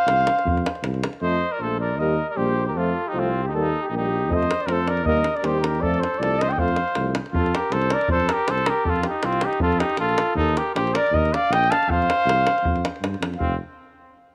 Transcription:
Already playing: trumpet C5, flugelhorn F5
0.06 tuba C2, davul high
0.21 davul high
0.27 davul high
0.39 davul high
0.45 tuba F2, davul low
0.57 davul high
0.66 davul high
0.75 davul high
0.82 tuba C2, davul high
0.94 davul high
1.03 davul high
1.13 davul high
1.21 tuba F2, euphonium F3 A3, trumpet C5, flugelhorn D#5
1.52 trumpet A#4, flugelhorn D5
1.59 tuba A#1, euphonium F3 A3, trumpet A4, flugelhorn C5
1.80 trumpet A#4, flugelhorn D5
1.98 tuba D#2, euphonium G3 A#3, trumpet A#4, flugelhorn D#5
2.29 trumpet A#4, flugelhorn D5
2.36 tuba A#1, euphonium G3 A#3, trumpet G4, flugelhorn C5
2.66 trumpet G4, flugelhorn A#4
2.74 tuba F2, euphonium F3 A3, trumpet F4, flugelhorn A4
3.07 trumpet D#4, flugelhorn G4
3.13 tuba C2, euphonium F3 A3, flugelhorn F4
3.19 trumpet C4
3.44 flugelhorn G4
3.48 trumpet D#4
3.52 tuba D#2, euphonium G3 A#3, flugelhorn A4
3.60 trumpet D#4
3.83 flugelhorn G4
3.88 tuba A#1, trumpet D#4, flugelhorn G4
3.93 euphonium G3 A#3
3.97 trumpet D#4
4.28 tuba F2, euphonium F3 A3, flugelhorn D#5, davul low
4.35 trumpet C5
4.42 davul high
4.51 davul high
4.60 flugelhorn D5, davul high
4.66 tuba F2, euphonium F3 A3, trumpet A#4, flugelhorn C5, davul high
4.72 trumpet A4
4.87 trumpet A#4, flugelhorn D5, davul high
4.97 davul high
5.05 tuba D#2, euphonium G3 A#3, trumpet A#4, flugelhorn D#5, davul low
5.17 davul high
5.24 davul high
5.35 trumpet A#4, flugelhorn D5, davul high
5.43 tuba D#2, euphonium G3 A#3, trumpet G4, flugelhorn C5, davul high
5.61 flugelhorn A#4, davul high
5.65 trumpet G4
5.75 davul high
5.81 tuba F2, euphonium F3 A3, trumpet A4, flugelhorn D5, davul low
5.94 davul high
6.00 trumpet A4, flugelhorn C5, davul high
6.14 davul high
6.19 tuba C2, euphonium F3 A3, trumpet A4, flugelhorn D5, davul high
6.39 trumpet C5, flugelhorn D#5, davul high
6.49 trumpet D#5, flugelhorn G5, davul high
6.58 tuba F2, euphonium F3 A3, trumpet C5, flugelhorn F5, davul low
6.68 davul high
6.76 davul high
6.88 davul high
6.95 tuba C2, euphonium F3 A3, davul high
7.15 davul high
7.26 davul high
7.33 tuba F2, trumpet F4, flugelhorn A4, davul low
7.46 davul high
7.54 trumpet G4, flugelhorn A#4, davul high
7.71 tuba C2, trumpet A4, flugelhorn C5, davul high
7.82 davul high
7.90 trumpet A#4, flugelhorn D5, davul high
8.01 davul high
8.08 tuba F2, trumpet A4, flugelhorn C5, davul low
8.20 davul high
8.29 flugelhorn A#4, davul high
8.33 trumpet G4
8.48 tuba C2, trumpet A4, flugelhorn C5, davul high
8.58 davul high
8.66 trumpet G4, flugelhorn A#4, davul high
8.85 tuba F2, flugelhorn A4, davul low
8.90 trumpet F4
8.96 davul high
9.03 flugelhorn G4, davul high
9.09 trumpet D#4
9.23 tuba C2, trumpet C4, flugelhorn F4, davul high
9.33 davul high
9.41 flugelhorn G4, davul high
9.45 trumpet D#4
9.53 davul high
9.60 tuba F2, trumpet F4, flugelhorn A4, davul low
9.72 davul high
9.80 trumpet D#4, flugelhorn G4, davul high
9.90 davul high
9.97 tuba A#1, trumpet F4, flugelhorn A4, davul high
10.09 davul high
10.18 davul high
10.35 tuba D#2, trumpet D#4, flugelhorn A4, davul low
10.49 davul high
10.57 trumpet G4, flugelhorn A#4, davul high
10.75 tuba A#1, trumpet G4, flugelhorn C5, davul high
10.87 davul high
10.94 trumpet A#4, flugelhorn D5, davul high
11.06 davul high
11.12 tuba D#2, trumpet A#4, flugelhorn D#5, davul low
11.25 davul high
11.34 trumpet D5, flugelhorn F5, davul high
11.50 tuba A#1, trumpet D#5, flugelhorn G5, davul high
11.64 davul high
11.70 trumpet F5, flugelhorn A5, davul high
11.83 davul high
11.88 tuba F2, trumpet C5, flugelhorn F5, davul low
12.02 davul high
12.10 davul high
12.26 tuba C2, davul high
12.47 davul high
12.58 davul high
12.63 tuba F2, davul low
12.76 davul high
12.85 davul high
12.96 davul high
13.01 tuba G2, davul high
13.14 davul high
13.20 tuba F2, davul high
13.34 flugelhorn F5, davul high
13.39 tuba F1, trumpet C4, davul low

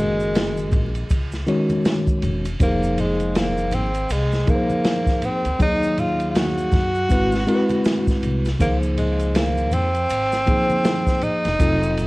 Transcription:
Already playing: upright bass F#1, tine electric piano D#3 G#3 C#4 F#4 A#4, tenor saxophone G#3
0.20 maracas
0.35 snare, hi-hat pedal, ride, maracas
0.57 maracas
0.72 upright bass A#1, kick, ride, high conga, low conga, maracas
0.95 ride, maracas
1.10 upright bass C#2, kick, ride, maracas
1.32 snare, maracas
1.46 tine electric piano D#3 G#3 C#4 F#4 C#5, ride, maracas
1.69 ride, high conga, maracas
1.85 snare, hi-hat pedal, ride, maracas
2.07 kick, maracas
2.22 upright bass E1, ride, low conga, maracas
2.45 ride, maracas
2.59 upright bass F1, tine electric piano F3 A#3 D#4 G4 C5, tenor saxophone A#3, kick, ride, maracas
2.67 tine electric piano G#4
2.83 maracas
2.98 tenor saxophone G#3, ride, low conga, maracas
3.20 ride, maracas
3.35 tenor saxophone A#3, snare, hi-hat pedal, ride, maracas
3.58 maracas
3.72 upright bass G#1, tenor saxophone C4, ride, high conga, low conga, maracas
3.95 ride, maracas
4.10 upright bass C2, tenor saxophone G#3, ride, maracas
4.32 snare, maracas
4.47 tine electric piano F3 A#3 D#4 G#4 A#4, tenor saxophone A#3, kick, ride, maracas
4.55 tine electric piano C5
4.70 high conga, maracas
4.85 snare, hi-hat pedal, ride, maracas
5.07 kick, snare, maracas
5.22 tenor saxophone C4, ride, low conga, maracas
5.45 upright bass D2, ride, maracas
5.59 upright bass D#2, tine electric piano F#3 A#3 D#4 G#4 C#5, tenor saxophone D#4, kick, ride, maracas
5.83 maracas
5.98 tenor saxophone F4, ride, low conga, maracas
6.20 ride, maracas
6.30 tenor saxophone F4
6.35 tenor saxophone F#4, snare, hi-hat pedal, ride, maracas
6.58 maracas
6.71 upright bass F#2, kick, snare, ride, high conga, low conga, maracas
6.95 maracas
7.09 upright bass G#1, tine electric piano G#3 C4 E4 F#4 B4, kick, ride, maracas
7.32 snare, maracas
7.46 tine electric piano G#3 C4 E4 F#4 A#4, ride, maracas
7.55 tine electric piano B4
7.69 ride, high conga, maracas
7.85 snare, hi-hat pedal, ride, maracas
8.07 kick, snare, maracas
8.23 upright bass C2, ride, low conga, maracas
8.45 snare, ride, maracas
8.59 upright bass C#2, tine electric piano D#3 A#3 D#4 G#4 C5, tenor saxophone A#3, kick, ride, maracas
8.65 tine electric piano F3
8.83 maracas
8.98 tenor saxophone G#3, ride, low conga, maracas
9.20 ride, maracas
9.35 tenor saxophone A#3, snare, hi-hat pedal, ride, maracas
9.57 maracas
9.71 upright bass F2, tenor saxophone C4, ride, high conga, low conga, maracas
9.95 ride, maracas
10.10 upright bass G#1, ride, maracas
10.32 snare, maracas
10.46 tine electric piano E3 A#3 D#4 G#4 C5, kick, ride, maracas
10.53 tine electric piano F3
10.70 high conga, maracas
10.85 snare, hi-hat pedal, ride, maracas
11.07 kick, snare, maracas
11.22 tenor saxophone D#4, ride, low conga, maracas
11.45 upright bass E1, snare, ride, maracas
11.59 upright bass F1, tine electric piano F#3 C4 D#4 F4 A4, kick, ride, maracas
11.83 maracas
11.97 ride, low conga, maracas

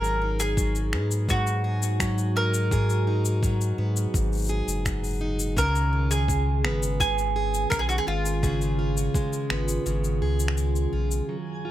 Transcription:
Already playing: sub bass G#1, steel-string acoustic guitar G#2 F#3 G#4, mandolin A#4
0.04 cabasa
0.22 steel-string acoustic guitar D#4
0.40 mandolin G#4, cabasa
0.57 steel-string acoustic guitar F#3, kick, cabasa
0.75 cabasa
0.92 sub bass G#2, steel-string acoustic guitar B3, ambient pad F#4, finger snap
1.11 cabasa
1.29 steel-string acoustic guitar G#2, mandolin F#4, kick, cabasa
1.47 cabasa
1.64 steel-string acoustic guitar G#4
1.82 cabasa
2.00 steel-string acoustic guitar F#3, finger snap, kick, cabasa
2.18 cabasa
2.36 steel-string acoustic guitar D#4, mandolin A#4
2.54 cabasa
2.71 steel-string acoustic guitar G#2 G#4, kick, cabasa
2.90 cabasa
3.07 steel-string acoustic guitar D#4
3.25 cabasa
3.43 steel-string acoustic guitar F#3, kick, cabasa
3.61 cabasa
3.78 sub bass G#2, steel-string acoustic guitar B3
3.96 cabasa
4.14 sub bass G#1, steel-string acoustic guitar G#2, kick, cabasa
4.33 cabasa
4.35 cabasa
4.37 cabasa
4.39 cabasa
4.42 cabasa
4.44 cabasa
4.46 cabasa
4.48 steel-string acoustic guitar G#4, cabasa
4.67 sub bass F#1, cabasa
4.85 steel-string acoustic guitar F#3, finger snap, kick, cabasa
5.04 cabasa
5.06 cabasa
5.09 cabasa
5.10 cabasa
5.15 cabasa
5.17 steel-string acoustic guitar D#4, cabasa
5.39 cabasa
5.57 sub bass C#2, steel-string acoustic guitar C#3 G#4, ambient pad D#3, mandolin A#4, kick, cabasa
5.76 cabasa
5.93 steel-string acoustic guitar F4
6.11 mandolin G#4, cabasa
6.28 steel-string acoustic guitar G#3, kick, cabasa
6.64 sub bass G#1, steel-string acoustic guitar B3, finger snap
6.83 cabasa
7.00 steel-string acoustic guitar C#3, mandolin G#4, kick, cabasa
7.18 cabasa
7.30 ambient pad F4
7.36 steel-string acoustic guitar G#4
7.54 cabasa
7.70 sub bass B1, steel-string acoustic guitar G#3, mandolin A#4, finger snap, kick, cabasa
7.79 mandolin G#4
7.89 mandolin F#4, cabasa
7.98 mandolin G#4
8.07 sub bass G#1, steel-string acoustic guitar F4, mandolin F4
8.26 cabasa
8.43 steel-string acoustic guitar C#3 G#4, kick, cabasa
8.62 cabasa
8.79 steel-string acoustic guitar F4
8.97 cabasa
9.14 steel-string acoustic guitar G#3, kick, cabasa
9.33 cabasa
9.50 sub bass G#1, steel-string acoustic guitar B3, finger snap
9.68 cabasa
9.86 sub bass G#1, steel-string acoustic guitar C#3, cabasa
10.04 cabasa
10.21 sub bass C#2, steel-string acoustic guitar G#4
10.40 cabasa
10.48 finger snap
10.57 steel-string acoustic guitar G#3, cabasa
10.76 cabasa
10.93 sub bass B1, steel-string acoustic guitar F4
11.11 cabasa
11.29 ambient pad F#2, steel-string acoustic guitar F#3, synth texture G#4 G#5
11.65 ambient pad G#3, steel-string acoustic guitar F4

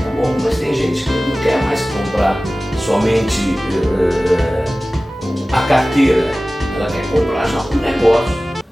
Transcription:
Already playing: fingered electric bass A1, steel-string acoustic guitar C4 E4 A4, trumpet A4, clean electric guitar E5
0.00 tenor saxophone E3
0.23 steel-string acoustic guitar C4 E4 A4, clean electric guitar C5, closed hi-hat, low conga
0.38 steel-string acoustic guitar E4 A4, clean electric guitar A4, closed hi-hat
0.51 kick, cross-stick, closed hi-hat, high conga
0.66 clean electric guitar B4
0.78 fingered electric bass A1, steel-string acoustic guitar C4 E4 A4, clean electric guitar C5, closed hi-hat
0.93 closed hi-hat
1.06 fingered electric bass C2, steel-string acoustic guitar G3 C4 E4 G4, tenor saxophone G3, clean electric guitar E4, trumpet C5, kick, cross-stick, closed hi-hat, muted conga
1.21 steel-string acoustic guitar C4 E4 G4
1.34 tenor saxophone E3, clean electric guitar G4, trumpet A4, closed hi-hat
1.49 steel-string acoustic guitar C4 E4 G4, cross-stick, closed hi-hat
1.61 fingered electric bass C2, clean electric guitar A4, kick, closed hi-hat, high conga
1.88 tenor saxophone D3, steel-string acoustic guitar G3 C4 E4 G4, clean electric guitar G4, trumpet G4, cross-stick, closed hi-hat, muted conga
2.04 clean electric guitar A4, closed hi-hat
2.16 fingered electric bass G1, steel-string acoustic guitar G3 B3 D4 G4, clean electric guitar G4, kick, cross-stick, closed hi-hat, muted conga
2.44 tenor saxophone D3, steel-string acoustic guitar G3 B3 D4 G4, trumpet F4, clean electric guitar B4, closed hi-hat, muted conga, high conga
2.59 steel-string acoustic guitar B3 D4 G4, closed hi-hat
2.72 tenor saxophone B2, trumpet E4, clean electric guitar G4, kick, cross-stick, closed hi-hat, high conga
3.00 fingered electric bass C2, steel-string acoustic guitar G3 B3 D4 G4, clean electric guitar G4, closed hi-hat
3.15 closed hi-hat
3.28 fingered electric bass F1, tenor saxophone C3, steel-string acoustic guitar F3 C4 F4 A4, trumpet F4, kick, cross-stick, closed hi-hat, muted conga
3.42 steel-string acoustic guitar C4 F4 A4, clean electric guitar C5
3.56 tenor saxophone E3, trumpet G4, closed hi-hat
3.70 steel-string acoustic guitar C4 F4 A4, clean electric guitar B4, cross-stick, closed hi-hat
3.83 fingered electric bass F1, tenor saxophone F3, trumpet A4, clean electric guitar C5, kick, closed hi-hat, high conga
4.11 steel-string acoustic guitar F3 C4 F4 A4, clean electric guitar A4, closed hi-hat, muted conga
4.26 clean electric guitar C5, closed hi-hat
4.39 fingered electric bass A1, steel-string acoustic guitar C4 E4 A4, clean electric guitar E5, kick, cross-stick, closed hi-hat, muted conga, high conga, low conga
4.66 steel-string acoustic guitar C4 E4 A4, clean electric guitar C5, closed hi-hat, muted conga, low conga
4.80 steel-string acoustic guitar E4 A4, clean electric guitar A4, closed hi-hat
4.93 kick, cross-stick, closed hi-hat, high conga
5.09 clean electric guitar B4
5.21 fingered electric bass G2, steel-string acoustic guitar C4 E4 A4, clean electric guitar C5, closed hi-hat
5.36 closed hi-hat
5.49 fingered electric bass C2, steel-string acoustic guitar G3 C4 E4 G4, clean electric guitar E4, trumpet C5, kick, cross-stick, closed hi-hat, muted conga
5.54 tenor saxophone G3
5.65 steel-string acoustic guitar E4
5.77 tenor saxophone E3, clean electric guitar G4, trumpet A4, closed hi-hat
5.91 steel-string acoustic guitar C4 E4 G4, cross-stick, closed hi-hat
6.05 fingered electric bass G#1, clean electric guitar A4, kick, closed hi-hat, high conga
6.33 tenor saxophone D3, steel-string acoustic guitar E4 G4, clean electric guitar G4, trumpet G4, muted steel-string acoustic guitar stroke, cross-stick, closed hi-hat, muted conga
6.47 clean electric guitar A4, closed hi-hat
6.60 fingered electric bass G1, steel-string acoustic guitar G3 B3 D4 G4, clean electric guitar G4, kick, cross-stick, closed hi-hat, muted conga
6.88 tenor saxophone D3, steel-string acoustic guitar G3 B3 D4 G4, trumpet F4, clean electric guitar B4, closed hi-hat, muted conga, high conga
7.02 steel-string acoustic guitar B3 D4 G4, closed hi-hat
7.16 tenor saxophone B2, trumpet E4, clean electric guitar G4, kick, cross-stick, closed hi-hat, high conga
7.43 fingered electric bass G1, tenor saxophone C3, steel-string acoustic guitar G3 B3 D4 G4, trumpet E4, clean electric guitar G4, closed hi-hat
7.59 closed hi-hat
7.71 fingered electric bass F1, tenor saxophone C3, steel-string acoustic guitar C4 F4 A4, trumpet F4, kick, cross-stick, closed hi-hat, muted conga
7.86 steel-string acoustic guitar F4 A4, clean electric guitar C5
7.99 closed hi-hat
8.13 steel-string acoustic guitar F4 A4, clean electric guitar B4, cross-stick, closed hi-hat
8.27 fingered electric bass E2, clean electric guitar C5, kick, closed hi-hat, high conga
8.54 tenor saxophone F3, steel-string acoustic guitar C4 F4 A4, trumpet A4, clean electric guitar A4, closed hi-hat, muted conga

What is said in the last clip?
Tá bom, mas tem gente que não quer mais comprar somente uh, uh, a carteira. Ela quer comprar já um negócio.